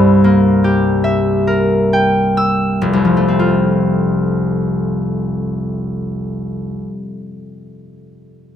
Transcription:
0.00 2.87 C2 medium
0.00 2.88 G2 medium
0.24 2.88 A#3 medium
0.64 2.88 G4 medium
1.04 2.88 E5 medium
1.47 2.88 A#4 medium
1.93 2.88 G5 medium
2.37 2.87 E6 medium
2.82 6.72 F1 medium
2.93 6.83 C2 medium
3.05 6.87 F3 soft
3.17 6.50 A3 medium
3.28 6.36 C4 medium
3.39 6.47 F4 medium

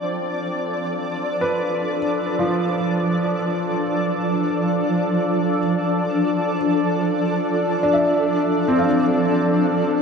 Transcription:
0.00 10.02 F3 medium
0.00 0.46 C4 medium
0.00 1.98 C4 medium
0.00 10.02 D4 medium
0.00 10.02 A4 medium
0.00 10.02 D5 medium
1.41 5.58 B4 medium
2.39 6.56 F3 medium
7.83 8.85 D4 medium
7.93 8.95 E5 soft
8.68 10.02 C4 medium
8.79 10.02 F5 medium

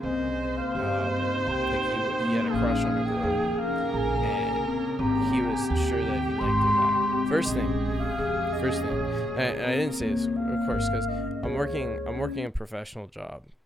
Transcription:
0.01 0.60 C2 medium
0.01 2.50 C3 medium
0.01 4.95 A#3 medium
0.01 0.65 C4 medium
0.01 2.50 D#4 medium
0.01 0.70 C5 medium
0.01 0.59 D#5 medium
0.57 1.11 F5 medium
0.74 1.31 G2 medium
0.74 1.06 G4 medium
0.74 2.53 C5 loud
1.11 1.42 C4 medium
1.11 1.49 D#5 medium
1.47 1.75 C2 medium
1.47 2.07 G4 medium
1.47 1.52 A#5 medium
1.51 2.27 G5 medium
2.18 2.48 A#3 medium
2.52 3.08 A#1 medium
2.52 4.97 C#3 medium
2.52 3.13 C#4 medium
2.52 3.60 G#4 medium
2.52 4.97 G#4 medium
2.52 3.07 F5 medium
3.05 3.60 G5 medium
3.23 3.78 F2 medium
3.23 3.54 G#4 medium
3.58 3.89 C#4 medium
3.58 5.00 A#4 loud
3.58 3.92 F5 medium
3.93 4.21 A#1 medium
3.93 4.54 G#4 medium
3.93 3.99 A#5 medium
3.98 4.69 G#5 medium
4.64 4.94 C4 medium
4.99 5.54 G#1 loud
4.99 7.46 C3 medium
4.99 7.45 G#3 medium
4.99 5.60 C4 medium
4.99 7.47 G4 medium
4.99 7.45 G4 medium
4.99 5.53 A#5 medium
5.52 5.70 G#5 medium
5.69 6.26 D#2 loud
5.69 6.01 G4 medium
5.69 6.40 G5 loud
6.06 6.36 C4 medium
6.39 6.69 G#1 loud
6.39 7.02 G#3 medium
6.39 7.20 C6 loud
7.12 7.42 C4 medium
7.45 8.03 A#1 medium
7.45 8.09 C#4 medium
7.45 9.60 G#4 medium
7.45 8.01 D#5 medium
7.49 9.99 C#3 medium
7.49 9.99 A#3 medium
7.49 9.99 G#4 loud
8.00 8.54 F5 medium
8.18 8.75 F2 loud
8.18 8.50 G#4 medium
8.53 8.86 C#4 medium
8.53 8.91 D#5 medium
8.89 9.19 A#1 medium
8.89 9.54 G#4 medium
8.89 9.72 C#5 medium
9.63 9.95 C4 medium
9.63 9.97 A#4 medium
10.00 10.57 C#2 medium
10.00 10.62 A#3 medium
10.00 10.38 C#5 medium
10.36 11.10 F5 loud
10.71 11.28 G#1 medium
10.71 11.03 A#4 medium
11.08 11.39 C#4 medium
11.08 11.46 D#5 medium
11.43 12.27 C#2 loud
11.43 12.05 G#4 medium
11.43 12.25 C#5 medium
12.15 12.46 C#4 medium

